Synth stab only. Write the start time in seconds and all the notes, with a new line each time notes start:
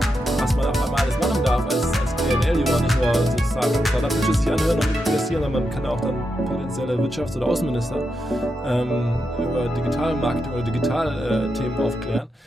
Already playing: B3 D4 F#4 A4 D5
0.26 B3 D4 F#4 A4 D5
0.63 B3 D4 F#4 A4 D5
0.74 B3 D4 F#4 A4 D5
1.22 B3 D4 F#4 A4 D5
1.70 D4 E4 G#4 B4 E5
2.18 D4 E4 G#4 B4 E5
2.55 D4 E4 G#4 B4 E5
2.66 D4 E4 G#4 B4 E5
3.14 D4 E4 G#4 B4 E5
3.62 C#4 E4 G#4 A4 E5
4.10 C#4 E4 G#4 A4 E5
4.46 C#4 E4 G#4 A4 E5
4.58 C#4 E4 G#4 A4 E5
4.71 C#4 E4 G#4 A4 E5
5.06 C#4 E4 F#4 A4 F#5
5.54 A3 C#4 E4 F#4 C#5
6.02 A3 C#4 E4 F#4 C#5
6.39 A3 C#4 E4 F#4 C#5
6.50 A3 C#4 E4 F#4 C#5
6.98 A3 C#4 E4 F#4 C#5
7.46 B3 D4 F#4 A4 D5
7.94 B3 D4 F#4 A4 D5
8.31 B3 D4 F#4 A4 D5
8.43 B3 D4 F#4 A4 D5
8.90 B3 D4 F#4 A4 D5
9.38 B3 D4 E4 G#4 D5
9.86 B3 D4 E4 G#4 D5
10.23 B3 D4 E4 G#4 D5
10.34 B3 D4 E4 G#4 D5
10.82 B3 D4 E4 G#4 D5
11.30 A3 C#4 E4 G#4 C#5
11.78 A3 C#4 E4 G#4 C#5
12.14 A3 C#4 E4 G#4 C#5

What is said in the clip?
was man auf einmal alles machen darf als, als DRDL-Juror, nicht nur sozusagen Startup-Pitches sich anhören und investieren, sondern man kann auch dann potenzielle Wirtschafts- oder Außenminister ähm, über Digitalmarketing oder Digitalthemen aufklären.